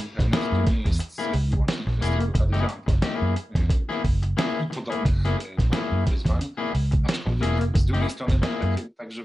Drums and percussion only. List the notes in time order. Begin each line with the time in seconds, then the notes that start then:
0.00 closed hi-hat
0.19 kick, snare, closed hi-hat
0.33 snare, closed hi-hat
0.67 kick, snare, closed hi-hat
0.85 kick, snare, closed hi-hat
1.00 closed hi-hat
1.34 open hi-hat
1.52 kick, closed hi-hat
1.68 snare, closed hi-hat
1.87 snare
2.02 closed hi-hat
2.20 closed hi-hat
2.35 kick, closed hi-hat
2.54 snare, closed hi-hat
2.69 closed hi-hat
2.88 kick, snare, closed hi-hat
3.02 snare, closed hi-hat
3.36 closed hi-hat
3.55 kick, snare, closed hi-hat
3.70 kick, closed hi-hat
3.90 snare
4.04 kick, open hi-hat
4.23 closed hi-hat
4.38 snare, closed hi-hat
4.72 snare, closed hi-hat
4.92 closed hi-hat
5.05 kick, closed hi-hat
5.25 snare, closed hi-hat
5.40 closed hi-hat
5.58 kick, snare, closed hi-hat
5.73 snare, closed hi-hat
6.07 kick, snare, closed hi-hat
6.25 kick, snare, closed hi-hat
6.41 closed hi-hat
6.75 open hi-hat
6.92 kick, closed hi-hat
7.09 snare, closed hi-hat
7.27 snare
7.43 closed hi-hat
7.61 closed hi-hat
7.75 kick, closed hi-hat
7.94 snare, closed hi-hat
8.09 closed hi-hat
8.28 kick, snare, closed hi-hat
8.43 snare, closed hi-hat
8.62 closed hi-hat
8.77 closed hi-hat